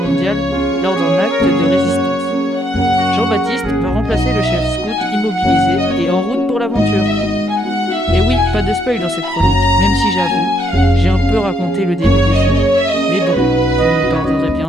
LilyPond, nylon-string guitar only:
\new Staff \with { instrumentName = "Nylon-string guitar" } { \time 3/4 \key fis \major \tempo 4 = 136 <cis eis b cis' gis'>4 <eis b cis' gis'>8 <b cis' gis'>8 <eis b cis' gis'>8 <b cis' gis'>8 | <fis, cis fis ais cis' gis'>4 <fis ais cis' gis'>4 <fis ais cis' gis'>4 | <fis, cis fis ais cis' gis'>4 <fis ais cis' gis'>4 <fis ais cis' gis'>4 | \key b \major <b, fis b dis' fis'>4 <fis b dis' fis'>8 <b dis' fis'>8 <fis b dis' fis'>4 |
<fis, cis fis ais cis' fis'>4 <fis ais cis' fis'>8 <fis ais cis' fis'>8 <fis ais cis' fis'>4 | <gis b dis' fis'>4 <gis b dis' fis'>4 <gis b dis' fis'>8 <b dis' fis'>8 | <e b e' fis'>4 <e b e' fis'>4 <e b e' fis'>4 | <fis, cis fis ais cis' fis'>4 <fis ais cis' fis'>4 <fis ais cis' fis'>4 |
<eis b cis' gis'>4 <eis b cis' gis'>8 <b cis' gis'>8 <eis b cis' gis'>4 | <fis, cis fis ais cis' gis'>4 <fis ais cis' gis'>4 <fis ais cis' gis'>8 <fis ais cis' gis'>8 | <b, fis cis' dis' fis'>4 <fis cis' dis' fis'>8 <cis' dis' fis'>8 <fis cis' dis' fis'>4 | }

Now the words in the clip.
mondiale lors d'un acte de résistance. Jean-Baptiste va remplacer le chef scout immobilisé et en route pour l'aventure. Et oui, pas de spoil dans cette chronique, même si j'avoue, j'ai un peu raconté le début du film. Mais bon, vous me pardonnerez bien